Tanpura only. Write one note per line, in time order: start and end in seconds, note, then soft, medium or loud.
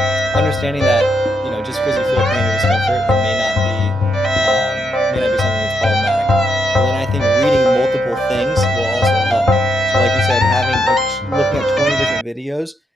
0.00 0.23 C2 medium
0.00 0.85 G2 medium
0.00 1.48 C3 medium
0.23 2.70 C2 medium
0.85 3.32 G2 medium
1.48 2.08 C3 medium
2.08 3.94 C3 medium
2.70 5.18 C2 medium
3.33 5.80 G2 soft
3.94 4.57 C3 medium
4.57 6.92 C3 medium
5.18 8.15 C2 medium
5.81 6.30 G2 medium
6.30 8.76 G2 medium
6.92 7.54 C3 soft
7.54 9.38 C3 medium
8.15 10.58 C2 medium
8.76 11.20 G2 medium
9.38 9.99 C3 medium
9.99 11.82 C3 medium
10.58 12.21 C2 medium
11.21 12.21 G2 medium
11.82 12.21 C3 medium